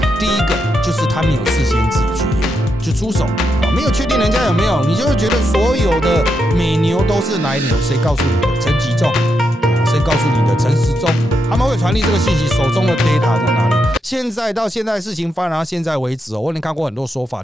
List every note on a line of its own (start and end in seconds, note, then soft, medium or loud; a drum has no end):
0.00 0.29 A1 loud
0.00 7.67 C3 medium
0.00 7.67 F3 medium
0.00 7.67 G3 medium
0.00 0.18 A3 medium
0.00 7.67 A3 medium
0.00 0.18 C4 medium
0.00 0.18 F4 medium
0.00 3.59 F4 medium
0.00 0.18 G4 loud
0.00 0.37 D#5 loud
0.00 kick loud
0.00 closed hi-hat medium
0.16 closed hi-hat medium
0.27 0.86 A3 medium
0.27 0.86 C4 medium
0.27 0.86 F4 medium
0.27 0.86 G4 medium
0.27 closed hi-hat medium
0.39 0.59 A1 medium
0.39 0.74 F5 loud
0.39 kick loud
0.39 closed hi-hat medium
0.51 snare loud
0.51 clap loud
0.51 closed hi-hat loud
0.64 1.12 A2 medium
0.64 closed hi-hat medium
0.75 0.98 D5 loud
0.75 kick medium
0.75 closed hi-hat medium
0.88 closed hi-hat soft
0.98 1.21 C5 loud
0.98 closed hi-hat medium
1.12 closed hi-hat medium
1.23 1.43 A2 medium
1.23 1.67 A3 medium
1.23 1.67 C4 medium
1.23 1.67 F4 medium
1.23 1.67 G4 medium
1.23 1.29 C5 loud
1.23 kick loud
1.23 closed hi-hat medium
1.36 closed hi-hat medium
1.46 1.86 C2 medium
1.46 1.70 A#4 medium
1.46 snare medium
1.46 clap loud
1.46 closed hi-hat loud
1.60 closed hi-hat medium
1.71 2.16 A4 medium
1.71 open hi-hat medium
1.84 closed hi-hat soft
1.95 2.25 A1 loud
1.95 2.10 A3 medium
1.95 2.10 C4 medium
1.95 2.10 F4 medium
1.95 2.10 A4 medium
1.95 kick loud
1.95 closed hi-hat medium
2.08 closed hi-hat medium
2.19 2.78 A3 medium
2.19 2.78 C4 medium
2.19 2.78 F4 medium
2.19 2.78 G4 medium
2.19 closed hi-hat medium
2.32 2.52 A1 medium
2.32 kick loud
2.32 closed hi-hat medium
2.43 snare loud
2.43 clap loud
2.43 closed hi-hat loud
2.56 3.04 A2 medium
2.56 closed hi-hat medium
2.67 kick medium
2.67 closed hi-hat medium
2.80 closed hi-hat soft
2.91 kick loud
2.91 closed hi-hat loud
3.04 closed hi-hat medium
3.15 3.35 A2 medium
3.15 3.59 A3 medium
3.15 3.59 C4 medium
3.15 3.59 F4 medium
3.15 3.59 A4 medium
3.15 kick loud
3.15 closed hi-hat medium
3.28 closed hi-hat medium
3.39 3.78 C2 medium
3.39 snare medium
3.39 clap loud
3.39 closed hi-hat loud
3.52 closed hi-hat medium
3.63 7.67 D#4 medium
3.63 4.11 D5 loud
3.63 open hi-hat medium
3.76 closed hi-hat medium
3.87 4.17 A1 loud
3.87 4.02 A3 medium
3.87 4.02 C4 medium
3.87 4.02 F4 medium
3.87 4.02 G4 medium
3.87 kick loud
3.87 closed hi-hat medium
4.00 closed hi-hat medium
4.11 4.70 A3 medium
4.11 4.70 C4 medium
4.11 4.70 F4 medium
4.11 4.70 G4 medium
4.11 4.56 D#5 loud
4.11 closed hi-hat medium
4.24 4.44 A1 medium
4.24 kick loud
4.24 closed hi-hat medium
4.35 snare medium
4.35 clap loud
4.35 closed hi-hat loud
4.48 4.96 A2 medium
4.48 closed hi-hat medium
4.59 5.54 D5 loud
4.59 kick medium
4.59 closed hi-hat medium
4.72 closed hi-hat soft
4.83 closed hi-hat medium
4.96 closed hi-hat medium
5.07 5.27 A2 medium
5.07 5.51 A3 medium
5.07 5.51 C4 medium
5.07 5.51 F4 medium
5.07 5.51 G4 medium
5.07 kick loud
5.07 closed hi-hat medium
5.20 closed hi-hat medium
5.31 5.70 C2 loud
5.31 snare medium
5.31 clap loud
5.31 closed hi-hat medium
5.44 closed hi-hat medium
5.55 5.93 C5 loud
5.55 open hi-hat medium
5.68 closed hi-hat soft
5.79 6.09 A1 loud
5.79 5.94 A3 medium
5.79 5.94 C4 medium
5.79 5.94 F4 medium
5.79 5.94 G4 medium
5.79 kick loud
5.79 closed hi-hat medium
5.92 5.97 A#4 medium
5.92 closed hi-hat medium
6.02 6.62 A3 medium
6.02 6.62 C4 medium
6.02 6.62 F4 medium
6.02 6.62 G4 medium
6.02 6.27 A4 medium
6.02 closed hi-hat medium
6.16 6.35 A1 medium
6.16 kick loud
6.16 closed hi-hat medium
6.26 6.40 C5 loud
6.26 snare loud
6.26 clap loud
6.26 closed hi-hat loud
6.39 6.88 A2 medium
6.39 6.51 A#4 medium
6.39 closed hi-hat medium
6.51 7.23 A4 medium
6.51 kick medium
6.51 closed hi-hat medium
6.64 closed hi-hat medium
6.75 closed hi-hat medium
6.75 reverse cymbal medium
6.88 closed hi-hat medium
6.99 7.19 A2 medium
6.99 7.43 A3 medium
6.99 7.43 C4 medium
6.99 7.43 F4 medium
6.99 7.43 G4 medium
6.99 kick loud
6.99 closed hi-hat medium
7.12 closed hi-hat medium
7.71 8.10 A#2 loud
7.71 9.61 D3 medium
7.71 9.61 F3 medium
7.71 8.01 A#3 medium
7.71 13.97 A#3 medium
7.71 8.01 D4 medium
7.71 9.61 F4 medium
7.71 8.01 F4 medium
7.71 8.01 A4 medium
7.71 8.01 A#4 loud
7.71 kick loud
7.71 closed hi-hat medium
7.71 crash loud
7.84 closed hi-hat medium
7.95 closed hi-hat medium
8.08 kick loud
8.08 closed hi-hat medium
8.19 8.39 F2 loud
8.19 8.78 A#3 medium
8.19 8.78 D4 medium
8.19 8.78 F4 medium
8.19 8.78 A4 medium
8.19 8.78 A#4 loud
8.19 snare loud
8.19 clap loud
8.19 closed hi-hat loud
8.32 closed hi-hat medium
8.43 8.63 A#2 loud
8.43 8.67 C5 loud
8.43 kick medium
8.43 closed hi-hat medium
8.56 closed hi-hat medium
8.67 9.07 A#2 loud
8.67 9.04 D5 loud
8.67 kick medium
8.67 closed hi-hat medium
8.80 closed hi-hat medium
8.91 closed hi-hat medium
9.04 9.40 C5 loud
9.04 closed hi-hat medium
9.15 9.54 A#2 loud
9.15 snare medium
9.15 clap loud
9.15 closed hi-hat medium
9.28 closed hi-hat medium
9.39 9.46 A#4 medium
9.39 open hi-hat medium
9.52 closed hi-hat medium
9.63 10.02 A#2 loud
9.63 11.30 C3 medium
9.63 11.30 D#3 medium
9.63 11.30 G3 medium
9.63 9.93 A#3 medium
9.63 9.93 C4 medium
9.63 9.93 D#4 medium
9.63 11.30 D#4 medium
9.63 9.93 G4 medium
9.63 9.88 A#4 loud
9.63 9.93 A#4 medium
9.63 closed hi-hat medium
9.76 closed hi-hat medium
9.87 10.12 D5 loud
9.87 closed hi-hat medium
10.00 kick loud
10.00 closed hi-hat medium
10.11 10.31 A#2 loud
10.11 10.70 A#3 medium
10.11 10.70 C4 medium
10.11 10.70 D#4 medium
10.11 10.70 G4 medium
10.11 11.03 A#4 medium
10.11 10.70 A5 medium
10.11 snare loud
10.11 clap loud
10.11 closed hi-hat loud
10.24 closed hi-hat medium
10.35 10.55 A#2 loud
10.35 closed hi-hat medium
10.48 closed hi-hat soft
10.59 10.98 A#2 loud
10.59 closed hi-hat medium
10.72 closed hi-hat medium
10.84 kick loud
10.84 closed hi-hat medium
10.96 closed hi-hat medium
11.07 11.27 A#2 loud
11.07 snare medium
11.07 clap loud
11.07 closed hi-hat loud
11.20 closed hi-hat medium
11.31 11.90 A#2 loud
11.31 13.45 D3 medium
11.31 13.97 F3 medium
11.31 11.89 A#3 medium
11.31 11.89 D4 medium
11.31 13.97 F4 loud
11.31 11.89 F4 medium
11.31 11.90 A4 medium
11.31 11.90 A#4 loud
11.31 kick loud
11.31 open hi-hat medium
11.44 closed hi-hat medium
11.55 kick loud
11.55 closed hi-hat medium
11.68 closed hi-hat medium
11.79 closed hi-hat medium
11.92 kick loud
11.92 closed hi-hat medium
12.03 12.23 F2 loud
12.03 12.62 A#3 medium
12.03 12.62 D4 medium
12.03 12.62 F4 medium
12.03 12.62 A4 medium
12.03 12.62 A#4 loud
12.03 snare loud
12.03 clap loud
12.03 closed hi-hat loud
12.16 closed hi-hat medium
12.27 12.47 A#2 loud
12.27 12.51 C5 medium
12.27 kick medium
12.27 closed hi-hat medium
12.40 closed hi-hat medium
12.51 12.91 A#2 loud
12.51 12.88 D5 medium
12.51 kick medium
12.51 closed hi-hat medium
12.64 closed hi-hat medium
12.75 closed hi-hat medium
12.88 13.24 C5 medium
12.88 closed hi-hat medium
12.99 13.38 A#2 loud
12.99 snare medium
12.99 clap loud
12.99 closed hi-hat loud
13.12 closed hi-hat medium
13.23 13.46 A#4 medium
13.23 open hi-hat medium
13.36 closed hi-hat medium
13.47 13.86 A#2 loud
13.47 13.97 D#3 medium
13.47 13.77 C4 medium
13.47 13.97 C4 medium
13.47 13.77 D#4 medium
13.47 13.77 F4 medium
13.47 13.77 A#4 medium
13.47 13.72 A#4 medium
13.47 13.77 C5 medium
13.47 closed hi-hat medium
13.60 closed hi-hat medium
13.71 13.95 D#5 loud
13.71 closed hi-hat medium
13.84 kick loud
13.84 closed hi-hat medium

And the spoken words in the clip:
第一个就是他没有事先自己去验。就出手啊！没有确定人家有没有，你就会觉得所有的美牛都是奶牛？谁告诉你的？陈吉仲哦，谁告诉你的？陈时中他们会传递这个信息，手中的 data 在哪里？现在到现在事情发展到现在为止，我已经看过很多说法。